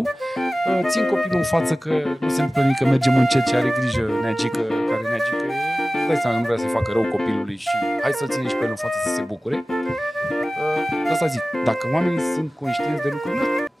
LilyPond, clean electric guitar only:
\new Staff \with { instrumentName = "Clean electric guitar" } { \time 4/4 \key bes \major \tempo 4 = 193 r4 <c' f' a'>8 r8 <c' f' g'>8 <c' f' a'>8 <c' f' c''>8 r8 | r4 <c' f' a'>8 r8 <c' f' g'>8 <c' f' a'>8 <c' f' a'>8 r8 | r4 <d' f' bes'>8 r8 <d' f' bes'>8 <d' f' bes'>8 <d' f' bes'>8 r8 | r4 <d' f' bes'>8 r8 <d' f' a'>8 <d' f' bes'>8 <d' f' bes'>8 r8 |
r4 <d' f' bes'>8 r4 <d' f' bes'>8 <d' f' a'>8 r8 | r4 <c' f' a'>8 r4 <c' f' a'>8 <c' f' a'>8 r8 | r4 <d' f' bes'>8 r4 <d' f' bes'>8 <d' f' g'>8 r8 | r4 <c' f' a'>8 r4 <c' f' a'>8 <c' f' a'>8 r8 |
r4 <d' f' bes'>8 r4 <d' f' bes'>8 <d' f' a'>8 r8 | r4 <c' f' a'>8 r4 <c' f' a'>8 <c' f' a'>8 r8 | r4 <d' f' bes'>8 r4 <d' f' bes'>8 <d' f' bes'>8 r8 | }